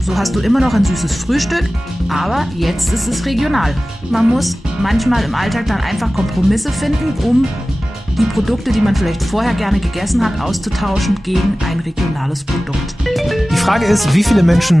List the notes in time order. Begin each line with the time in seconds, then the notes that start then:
Already playing: C2 F3
0.07 D#3 G#3 C4 F4, closed hi-hat, high conga, shekere
0.22 A#2 F3, claves, shekere
0.33 C2, snare, closed hi-hat, high conga, low conga, shekere
0.46 D#3, closed hi-hat, high conga, shekere
0.58 F2 D#3 G#3 C4 F4, kick, closed hi-hat, low conga, claves, shekere
0.72 F2 C3, closed hi-hat, shekere
0.85 A#1 C#3 G#3 C#4 F4, kick, closed hi-hat, shekere
0.99 claves, shekere
1.10 A#1 F3, kick, snare, closed hi-hat, high conga, shekere
1.26 closed hi-hat, shekere
1.34 F3 G#3 F4, closed hi-hat, high conga, low conga, claves, shekere
1.50 closed hi-hat, shekere
1.60 A#1 G3, kick, closed hi-hat, low conga, shekere
1.74 C#4 F4, kick, closed hi-hat, shekere
1.86 F3, muted fingered electric bass stroke, snare, closed hi-hat, claves
1.90 shekere
2.00 F2, kick, closed hi-hat, high conga
2.04 shekere
2.11 C#3 C#4 F4, muted clean electric guitar stroke, closed hi-hat, high conga
2.16 shekere
2.25 D#2, claves
2.31 shekere
2.36 F2 D#3, closed hi-hat, high conga, low conga
2.40 shekere
2.50 closed hi-hat, shekere
2.61 A#1 F3 G#3 C#4 F4, kick, closed hi-hat, low conga, claves, shekere
2.75 A#1, closed hi-hat, high conga, shekere
2.86 D#3 G#3 C#4 F4, kick, closed hi-hat, shekere
3.00 F3, closed hi-hat, claves, shekere
3.12 A#1, snare, closed hi-hat, high conga, shekere
3.26 C#3, closed hi-hat, shekere
3.37 G#3 C#4 F4, closed hi-hat, high conga, low conga, claves, shekere
3.53 C3, shekere
3.63 A#1, kick, open hi-hat, low conga, shekere
3.77 D#3 C#4 F4, kick, shekere
3.89 muted fingered electric bass stroke, closed hi-hat, claves, shekere
4.02 F2 F3, high conga, shekere
4.13 G#3 C#4 F4, snare, closed hi-hat, high conga, shekere
4.28 D#2 F3, claves, shekere
4.38 F2, closed hi-hat, high conga, low conga, shekere
4.54 D#3, closed hi-hat, shekere
4.65 A#1 G#3 C#4 F4, kick, closed hi-hat, low conga, claves, shekere
4.78 G1 C#3, closed hi-hat, shekere
4.90 F1 C3 D#3 G#3 C4 F4, kick, closed hi-hat, shekere
5.03 high conga, claves, shekere
5.14 F1 F3, kick, snare, closed hi-hat, high conga, shekere
5.27 closed hi-hat, shekere
5.39 D#3 F3 G#3 C4 F4, closed hi-hat, high conga, low conga, claves, shekere
5.54 closed hi-hat, shekere
5.66 F1 G3, kick, closed hi-hat, low conga, shekere
5.79 G#3 C4 F4, kick, closed hi-hat, shekere
5.91 F3, muted fingered electric bass stroke, closed hi-hat, claves, shekere
6.05 C2, kick, closed hi-hat, high conga, shekere
6.16 C3 D#3 G#3 C4, muted clean electric guitar stroke, closed hi-hat, high conga, shekere
6.31 A#1, snare, claves, shekere
6.42 C2 D#3, closed hi-hat, high conga, shekere
6.56 closed hi-hat, high conga, shekere
6.67 F1 F3 G#3 C4 F4, muted clean electric guitar stroke, kick, closed hi-hat, low conga, claves, shekere
6.81 F1, snare, closed hi-hat, high conga, shekere
6.92 D#3 G#3 C4 F4, kick, closed hi-hat, shekere
7.07 F3, closed hi-hat, claves, shekere
7.17 F1, kick, snare, closed hi-hat, high conga, shekere
7.33 C#3, closed hi-hat, shekere
7.43 D#3 G#3 C4 F4, closed hi-hat, high conga, low conga, claves, shekere
7.58 C3, shekere
7.68 F1, kick, closed hi-hat, low conga, shekere
7.82 D#3 G#3 C4 F4, kick, shekere
7.95 muted fingered electric bass stroke, closed hi-hat, claves, shekere
8.08 C2 F3, kick, shekere
8.17 D#3 G#3 C4 F4, snare, closed hi-hat, high conga
8.21 shekere
8.33 A#1 F3, snare, claves, shekere
8.43 C2, closed hi-hat, high conga, shekere
8.58 D#3, closed hi-hat, high conga, shekere
8.69 F1 D#3 G#3 C4 F4, kick, closed hi-hat, low conga, claves, shekere
8.82 F1 C3, closed hi-hat, high conga, shekere
8.94 A#1 C#3 G#3 C#4 F4, kick, closed hi-hat, shekere
9.09 high conga, claves, shekere
9.20 A#1 F3, kick, snare, closed hi-hat, high conga, shekere
9.35 closed hi-hat, shekere
9.44 F3 G#3 C#4 F4, closed hi-hat, high conga, low conga, claves, shekere
9.60 closed hi-hat, shekere
9.71 A#1 G3, kick, closed hi-hat, low conga, shekere
9.84 C#4 F4, kick, snare, closed hi-hat, shekere
9.96 F3, muted fingered electric bass stroke, closed hi-hat, claves, shekere
10.09 F2, kick, closed hi-hat, shekere
10.21 C#3 G#3 F4, snare, closed hi-hat, high conga, shekere
10.34 D#2, snare, claves, shekere
10.45 F2 D#3, closed hi-hat, high conga, low conga, shekere
10.60 closed hi-hat, high conga, shekere
10.71 A#1 F3 G#3 C#4 F4, kick, closed hi-hat, low conga, claves, shekere
10.83 A#1, snare, closed hi-hat, shekere
10.96 A#1 A#2 C#3 F3 A#3 C#4 F4, kick, snare, high conga, claves, shekere
11.35 A#1 A#2 C#3 F3 A#3 C#4 F4, kick, snare, high conga, claves, shekere
11.60 A#1 A#2 C#3 F3 A#3 C#4 F4, kick, snare, high conga, claves, shekere
11.97 A#1 A#2 C#3 F3 A#3 C#4 F4, kick, snare, high conga, claves, shekere
12.48 A#1 A#2 C#3 F3 A#3 C#4 F4, kick, snare, high conga, claves, shekere
12.73 A#1 A#2 C#3 F3 A#3 C#4 F4, kick, snare, high conga, claves, shekere
12.98 F1, muted clean electric guitar stroke, kick, crash, high conga, low conga, shekere
13.13 snare, claves
13.23 F1 D#3, snare, closed hi-hat, high conga, shekere
13.38 kick, shekere
13.49 F2 F3 A#3 A#4, closed hi-hat, high conga, claves, shekere
13.75 F1 G#3, closed hi-hat, shekere
13.88 F1, high conga, low conga
13.99 G3 G#3 G#4, snare, closed hi-hat, high conga, claves, shekere
14.15 high conga
14.25 D#2 F3 A#3 A#4, kick, snare, closed hi-hat, high conga, shekere
14.39 closed hi-hat, claves, shekere
14.48 F2 D#3 C4 C5, kick, closed hi-hat, high conga, low conga, shekere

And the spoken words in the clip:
So hast du immer noch ein süßes Frühstück, aber jetzt ist es regional. Man muss manchmal im Alltag dann einfach Kompromisse finden, um die Produkte, die man vielleicht vorher gerne gegessen hat, auszutauschen gegen ein regionales Produkt. Die Frage ist, wie viele Menschen